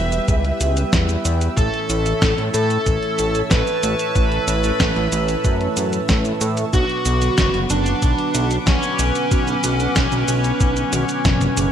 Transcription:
Already playing: E1 G3 B3 E4 G4 B4 E5 G5 E6
0.12 closed hi-hat, shaker
0.28 C#2, kick, closed hi-hat, shaker
0.45 closed hi-hat
0.60 C#2, closed hi-hat, shaker
0.77 closed hi-hat, shaker
0.93 E2, kick, snare, closed hi-hat, shaker
1.09 closed hi-hat, shaker
1.25 E2, closed hi-hat, shaker
1.41 closed hi-hat, shaker
1.57 A1 A2 E3 A3 C#4 E4 A4 C#5 A5 E6, kick, closed hi-hat, shaker
1.74 closed hi-hat
1.90 A1, closed hi-hat, shaker
2.06 A2 E3 A3 C#4 E4 A4, closed hi-hat, shaker
2.22 A2, kick, snare, closed hi-hat, shaker
2.38 A2, closed hi-hat
2.54 A2 A4, closed hi-hat, shaker
2.70 closed hi-hat, shaker
2.86 A1, kick, closed hi-hat, shaker
3.03 closed hi-hat
3.19 A1, closed hi-hat, shaker
3.35 closed hi-hat, shaker
3.51 A1 B4, kick, snare, closed hi-hat, shaker
3.67 closed hi-hat, shaker
3.83 A1, closed hi-hat, shaker
3.99 closed hi-hat, shaker
4.15 A1 A2 E3 A3 C#4 E4 A4, kick, closed hi-hat, shaker
4.32 closed hi-hat
4.48 A1, closed hi-hat, shaker
4.64 A2 E3 A3 C#4 E4 A4, closed hi-hat, shaker
4.80 A1, kick, snare, closed hi-hat, shaker
4.96 A1, closed hi-hat
5.12 A1, closed hi-hat, shaker
5.28 closed hi-hat, shaker
5.44 F#2, kick, closed hi-hat, shaker
5.61 closed hi-hat
5.77 F#2, closed hi-hat, shaker
5.93 closed hi-hat, shaker
6.09 A2, kick, snare, closed hi-hat, shaker
6.25 closed hi-hat, shaker
6.41 A2, closed hi-hat, shaker
6.57 closed hi-hat, shaker
6.73 B1 B2 F#3 B3 D4 F#4 B4 F#5, kick, closed hi-hat, shaker
6.89 closed hi-hat
7.05 B1, closed hi-hat, shaker
7.22 B2 D3 F#3 B3 F#4 B4, closed hi-hat, shaker
7.38 F#1, kick, snare, closed hi-hat, shaker
7.54 F#1, closed hi-hat
7.70 F#1 D4, closed hi-hat, shaker
7.86 closed hi-hat, shaker
8.02 B1, kick, closed hi-hat, shaker
8.18 closed hi-hat
8.35 B1, closed hi-hat, shaker
8.51 closed hi-hat, shaker
8.67 B1 C#4, kick, snare, closed hi-hat, shaker
8.83 closed hi-hat, shaker
8.99 B1, closed hi-hat, shaker
9.15 closed hi-hat, shaker
9.31 B1 B2 D3 F#3 B3 F#4 B4, kick, closed hi-hat, shaker
9.48 closed hi-hat, shaker
9.64 B1, closed hi-hat, shaker
9.80 B2 D3 F#3 B3 F#4 B4, closed hi-hat, shaker
9.96 B1, kick, snare, closed hi-hat, shaker
10.12 B1, closed hi-hat, shaker
10.28 B1, closed hi-hat, shaker
10.44 closed hi-hat, shaker
10.60 B1, kick, closed hi-hat, shaker
10.77 closed hi-hat, shaker
10.93 B1, closed hi-hat, high tom, shaker
11.09 closed hi-hat, shaker
11.25 F#1, kick, snare, closed hi-hat, mid tom, shaker
11.41 closed hi-hat, mid tom, shaker
11.57 F#1, closed hi-hat, shaker

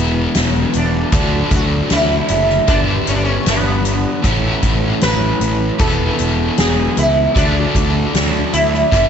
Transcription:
Already playing: E1 E3 G#3 B3 E4 B4 G#5
0.35 E1, snare, closed hi-hat
0.73 E1 D4, closed hi-hat
1.12 D2 D3 F#3 A3 D4 F#4 D5 A5, kick, closed hi-hat
1.51 D2 F#4, kick, closed hi-hat
1.90 D2 E4, snare, closed hi-hat
2.28 F#1, closed hi-hat
2.50 snare
2.67 G1 G2 D3 G3 B3 D4 G4 B5, kick, closed hi-hat
3.07 G1 C#4, closed hi-hat
3.15 D4
3.24 C#4
3.46 G1 B3, snare, closed hi-hat
3.85 closed hi-hat
4.23 A1 A2 E3 A3 C#4 E4 C#5 A5, kick, closed hi-hat
4.63 A1, kick, closed hi-hat
5.01 A1 B4, snare, closed hi-hat
5.41 A1, closed hi-hat
5.78 E1 E3 G#3 B3 E4 A4 B4 G#5, kick, closed hi-hat
6.19 E1, closed hi-hat
6.58 E1 G#4, snare, closed hi-hat
6.97 C#2 E4, closed hi-hat
7.35 D2 D3 F#3 A3 D4 F#4 D5 A5, kick, closed hi-hat
7.75 D2, kick, closed hi-hat
8.14 D2, snare, closed hi-hat
8.53 D2 E4, closed hi-hat
8.74 snare
8.91 G1 G2 D3 G3 B3 D4 B5, kick, closed hi-hat

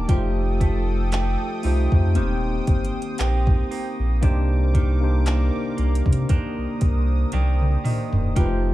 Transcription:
Already playing: A#3 D4 F5 G5 A5
0.08 F1 F3 G3 D#4 F4 G4 A4 C5 G5 D#6, kick, closed hi-hat
0.14 A3
0.61 A3, kick, closed hi-hat
1.12 A3 D#4 G4, clap, closed hi-hat
1.63 C2 A3 D#4 F4 G4 C5, open hi-hat
1.91 F2 A3 D#4 F4 G4 C5, kick
2.14 D#1 D#3 A#3 C4 D#4 G4 C5, closed hi-hat
2.67 G1, kick, closed hi-hat
2.85 closed hi-hat
3.02 closed hi-hat
3.18 A#1 A#3 C4 G4, clap, closed hi-hat
3.47 kick
3.71 A#3, open hi-hat
3.99 A#1
4.21 C2 C3 A#3 D4 D#4 G4 A#4 C5 D6, kick, closed hi-hat
4.74 D#3, kick, closed hi-hat
5.01 A#3 D4 D#4 G4 C5
5.26 D#3 A#3 D4, clap, closed hi-hat
5.77 C2 A#3, closed hi-hat
5.95 closed hi-hat
6.06 C3, kick
6.13 closed hi-hat
6.29 D#3 A#3 D4 D#6, kick, closed hi-hat
6.58 C2
6.81 C2, kick, closed hi-hat
7.32 C2 D#3 A#3 D4 G5, closed hi-hat, high tom
7.61 mid tom
7.84 D#3 D#5, mid tom, open hi-hat
8.13 D#1, floor tom
8.35 F1 F3 A3 D#4 F4 G4 B4 A5, kick, closed hi-hat
8.45 C5

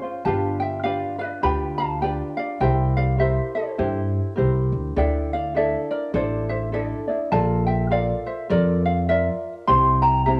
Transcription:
Already playing: C#5
0.02 C#4 F4 C5
0.25 G1 D4 F4 G4 B4 F5 A5
0.60 E5 G5
0.83 D4 F4 G4 B4 D5 F5
1.18 D4 F4 B4 D5
1.43 D2 D4 F4 G4 B4 G5 B5
1.78 F5 A5
2.01 D4 F4 G4 B4 D5 G5
2.37 D5 F5
2.60 C2 E4 G4 A#4 C5 E5 G5
2.97 D5 F5
3.18 E4 G4 A#4 C5 E5
3.55 A4 C5
3.78 G2 E4 G4 C5
4.36 C2 E4 G4 A#4 C5
4.72 D2
4.96 D2 D4 E4 A4 D5 E5 G5
5.33 D5 F5
5.55 D4 E4 A4 D5 E5
5.91 A#4 D5
6.14 A1 D4 E4 A4 C5 D5
6.49 C5 E5
6.72 D4 E4 A4 D5
7.08 D4 E4 D5
7.32 A#1 F4 A4 A#4 D5 F5 A5
7.67 E5 G5
7.91 F4 A4 A#4 D5 F5
8.26 C5 E5
8.50 F2 F4 A4 A#4 D5
8.86 D5 F5
9.09 F4 A#4 D5 E5
9.67 C2 C4 E4 G4 C5 G5 C6
10.02 G5 A#5
10.26 C4 E4 G4 C5 E5 A5

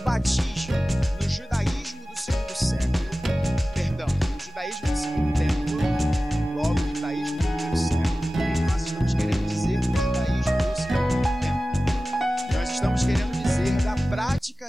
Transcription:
Already playing: A#4 C#5 D#5 G#5
0.07 B1, high conga
0.25 B1, open hi-hat, low conga, shaker
0.39 kick, snare, open hi-hat, shaker
0.56 open hi-hat, high conga, shaker
0.68 F#1 B3 A#4 C#5, low conga
0.74 D#5
0.88 B1, open hi-hat, high conga, shaker
1.02 kick, open hi-hat, shaker
1.20 F#1, open hi-hat, shaker
1.52 F#1, shaker
1.66 kick, snare, open hi-hat, shaker
1.85 open hi-hat, shaker
2.17 open hi-hat, shaker
2.28 B3 A#4 C#5, kick, open hi-hat, shaker
2.33 D#5
2.48 open hi-hat, shaker
2.62 B1, high conga
2.79 B1, open hi-hat, low conga, shaker
2.94 kick, snare, open hi-hat, shaker
3.12 open hi-hat, high conga, shaker
3.24 F#1 B3 A#4, low conga
3.28 C#5 D#5
3.43 B1, open hi-hat, high conga, shaker
3.58 kick, open hi-hat, shaker
3.76 F#1, open hi-hat, shaker
3.90 low conga
4.07 F#1, snare, shaker
4.21 kick, snare, open hi-hat, shaker
4.39 open hi-hat, shaker
4.71 open hi-hat, shaker
4.83 D3 D4 C#5, kick, open hi-hat, shaker
4.89 F#5
5.04 open hi-hat, shaker
5.17 D2, high conga
5.35 D2, open hi-hat, low conga, shaker
5.49 kick, snare, open hi-hat, shaker
5.67 open hi-hat, high conga, shaker
5.78 A1 D3 D4, low conga
5.82 C#5 F#5
5.99 D2, open hi-hat, high conga, shaker
6.13 kick, open hi-hat, shaker
6.31 A1, open hi-hat, shaker
6.63 A1, shaker
6.77 kick, snare, open hi-hat, shaker
6.95 open hi-hat, shaker
7.27 open hi-hat, shaker
7.38 E3 D#4 G#4, kick, open hi-hat, shaker
7.44 F#5
7.59 open hi-hat, shaker
7.72 E2, high conga
7.91 E2, open hi-hat, low conga, shaker
8.05 kick, snare, open hi-hat, shaker
8.22 open hi-hat, high conga, shaker
8.34 B1 D#3 E3 G#4, low conga
8.40 E5
8.54 E2, open hi-hat, high conga, shaker
8.68 kick, open hi-hat, shaker
8.86 open hi-hat, shaker
9.01 B1, low conga
9.18 G#2, snare, shaker
9.32 kick, snare, open hi-hat, shaker
9.50 open hi-hat, shaker
9.64 B1
9.82 open hi-hat, shaker
9.93 B3 A#4 C#5, kick, open hi-hat, shaker
9.97 C#5 D#5
10.14 open hi-hat, shaker
10.28 B1, high conga
10.46 B1 D#5, open hi-hat, low conga, shaker
10.60 kick, snare, open hi-hat, shaker
10.78 open hi-hat, high conga, shaker
10.89 F#1 B3 B4 C#5, low conga
10.95 D#5
11.10 B1, open hi-hat, high conga, shaker
11.24 G#5, kick, open hi-hat, shaker
11.41 F#1, open hi-hat, shaker
11.73 F#1, shaker
11.87 kick, snare, open hi-hat, shaker
12.05 open hi-hat, shaker
12.13 G#5
12.21 F#5
12.37 open hi-hat, shaker
12.49 B3 A#4 C#5, kick, open hi-hat, shaker
12.54 D#5
12.69 open hi-hat, shaker
12.83 B1, high conga
13.01 B1, open hi-hat, low conga, shaker
13.15 kick, snare, open hi-hat, shaker
13.33 open hi-hat, high conga, shaker
13.44 F#1 B3 A#4 C#5, low conga
13.50 D#5
13.65 B1, open hi-hat, high conga, shaker
13.79 kick, open hi-hat, shaker
13.97 F#1, open hi-hat, shaker
14.11 low conga
14.29 F#1, snare, shaker

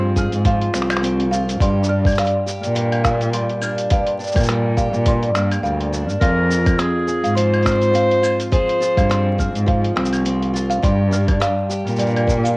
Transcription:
Already playing: G2 F3 C4 F4 G#4 C5
0.16 G#4 F6, kick, shaker
0.32 G#2, closed hi-hat, shaker
0.45 F3 F5, kick, closed hi-hat, shaker
0.62 closed hi-hat
0.74 C2 C4, finger snap, shaker
0.82 finger snap
0.90 finger snap, closed hi-hat, claves, shaker
0.92 claves
0.97 finger snap, claves
0.99 claves
1.01 C4, closed hi-hat, claves, shaker
1.20 closed hi-hat
1.31 F4 F5, shaker
1.49 closed hi-hat, shaker
1.60 G2 G4 C6, kick, closed hi-hat, shaker
1.84 shaker
1.89 D4 F6
2.05 kick, closed hi-hat, claves, shaker
2.10 closed hi-hat, shaker
2.15 G3, finger snap, closed hi-hat, shaker
2.19 F5, shaker
2.24 closed hi-hat, shaker
2.46 G4, shaker
2.63 A#2, closed hi-hat, shaker
2.75 G2, closed hi-hat, shaker
2.92 closed hi-hat, claves
3.04 A#3 F5, finger snap, kick, shaker
3.21 closed hi-hat, shaker
3.33 G3 C6, closed hi-hat, shaker
3.49 closed hi-hat
3.61 D4 F6, claves, shaker
3.78 closed hi-hat, shaker
3.90 G2 G4 F5, kick, closed hi-hat, shaker
4.07 closed hi-hat
4.19 D4, shaker
4.24 shaker
4.27 shaker
4.32 shaker
4.36 A#2, kick, closed hi-hat, claves, shaker
4.40 shaker
4.43 shaker
4.46 G3, finger snap, closed hi-hat, shaker
4.77 G4 F5, kick, shaker
4.93 A#2, shaker
5.06 G2 C6, kick, closed hi-hat, shaker
5.23 closed hi-hat
5.35 G2 A#3 F6, finger snap, shaker
5.52 closed hi-hat, claves, shaker
5.63 D2 G3 F5, shaker
5.81 closed hi-hat
5.93 D4, shaker
6.09 G2, shaker
6.21 F2 F3 G#4 A#4 F5, kick, closed hi-hat, shaker
6.50 F4, shaker
6.66 kick, closed hi-hat, claves, shaker
6.78 C4 G#4, finger snap, closed hi-hat, shaker
7.08 G#4, shaker
7.24 G#2 F5, closed hi-hat, shaker
7.35 F3 C5 C6, closed hi-hat, shaker
7.54 closed hi-hat, claves
7.63 C4 F6, finger snap, kick, closed hi-hat, shaker
7.71 closed hi-hat
7.82 closed hi-hat, shaker
7.94 C4 F5, closed hi-hat, shaker
8.11 closed hi-hat
8.22 F4, claves, shaker
8.40 closed hi-hat, shaker
8.52 F3 G#4 C5, kick, closed hi-hat, shaker
8.69 closed hi-hat
8.80 F4, shaker
8.97 G2 F5, kick, closed hi-hat, claves, shaker
9.09 C4 C6, finger snap, closed hi-hat, shaker
9.38 G#4 F6, kick, shaker
9.54 G#2, closed hi-hat, shaker
9.66 F3 F5, kick, closed hi-hat
9.84 closed hi-hat
9.96 C2 C4, finger snap
10.05 shaker
10.13 closed hi-hat, claves, shaker
10.25 C4, closed hi-hat, shaker
10.42 closed hi-hat
10.54 F4, shaker
10.70 F5, closed hi-hat, shaker
10.82 G2 G4 C6, kick, closed hi-hat, shaker
11.11 D4 F6, shaker
11.28 kick, closed hi-hat, claves
11.40 G3 F5, finger snap, closed hi-hat, shaker
11.69 G4, shaker
11.86 A#2, closed hi-hat, shaker
11.90 shaker
11.96 G2, closed hi-hat, shaker
12.00 shaker
12.06 shaker
12.10 shaker
12.16 closed hi-hat, claves
12.27 A#3, kick, shaker
12.44 F5, closed hi-hat, shaker

